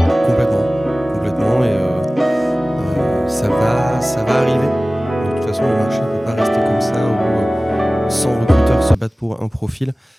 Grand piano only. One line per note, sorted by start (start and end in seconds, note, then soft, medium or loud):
0.00 0.21 E5 medium
0.06 0.71 B3 loud
0.06 0.71 D#4 medium
0.06 0.72 E4 medium
0.06 0.72 F#4 medium
0.06 0.73 C#5 loud
0.85 1.29 B3 medium
0.85 1.29 D#4 medium
0.85 1.30 E4 medium
0.85 1.30 F#4 medium
0.85 1.31 C#5 medium
1.38 2.03 B3 medium
1.38 2.03 D#4 medium
1.38 2.03 E4 medium
1.38 2.04 F#4 medium
1.38 2.04 C#5 medium
2.17 2.81 B3 loud
2.17 2.82 D#4 loud
2.17 2.82 E4 medium
2.17 2.83 F#4 loud
2.17 2.83 D#5 loud
2.96 3.39 B3 medium
2.96 3.40 D#4 medium
2.96 3.40 E4 medium
2.96 3.41 F#4 medium
2.96 3.41 C#5 medium
3.48 4.13 B3 medium
3.48 4.14 D#4 medium
3.48 4.14 E4 medium
3.48 4.14 F#4 medium
3.48 4.15 C#5 medium
3.48 3.74 B5 medium
3.76 4.01 G#5 medium
4.03 4.27 E5 medium
4.27 4.92 A3 loud
4.27 4.92 E4 medium
4.27 4.93 F#4 loud
4.27 4.93 G#4 loud
4.27 4.94 B4 loud
5.06 5.50 A3 medium
5.06 5.50 E4 medium
5.06 5.51 F#4 medium
5.06 5.51 G#4 medium
5.06 5.52 B4 medium
5.59 6.24 A3 medium
5.59 6.24 E4 medium
5.59 6.25 F#4 medium
5.59 6.25 G#4 medium
5.59 6.25 C#5 medium
6.38 7.03 A3 loud
6.38 7.03 E4 loud
6.38 7.03 F#4 loud
6.38 7.04 G4 loud
6.38 7.04 D5 loud
7.17 7.60 A3 medium
7.17 7.61 E4 medium
7.17 7.61 F#4 medium
7.17 7.62 G4 medium
7.17 7.62 C#5 medium
7.69 8.34 A3 medium
7.69 8.35 E4 medium
7.69 8.35 F#4 medium
7.69 8.35 G4 medium
7.69 7.79 C#5 medium
7.79 8.39 D5 medium
8.48 8.95 B3 loud
8.48 8.95 D#4 loud
8.48 8.95 E4 loud
8.48 8.95 F#4 loud
8.48 8.95 C#5 loud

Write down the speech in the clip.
Complètement. Complètement. Et euh, euh, ça, va, ça va arriver. De toute façon, le marché ne peut pas rester comme ça où euh, 100 recruteurs se battent pour un profil.